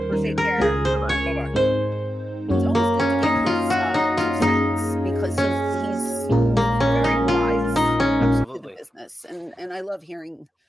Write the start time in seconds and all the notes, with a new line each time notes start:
Already playing: D#2 D#3 G3 C#4 D#4 A#4 C5
0.12 G3 C#4 D#4 A#4
0.38 A#4
0.58 C#2 C#3 G#3 C#4 F4 G#4 A#4
0.85 C5
1.09 C#5
1.54 G#2 G#3 C4 D#4 C5
2.49 F#2 G#3 C#4 F#4 C#5
2.54 A#3
2.75 A#3
3.00 C#4
3.23 D#4
3.46 F4
3.70 F#4
3.94 D#4
4.17 F4
4.40 F#2 A#3 C#4 D#4 F#4 G#4
5.38 C#4
6.30 A#1 A#2 G#3 C#4 F4 A#4
6.57 A#3
6.80 C#4
7.04 D#4
7.28 F4
7.76 D#4
8.00 C#4
8.20 A#1 A#2 G#3 C#4 F4 A#4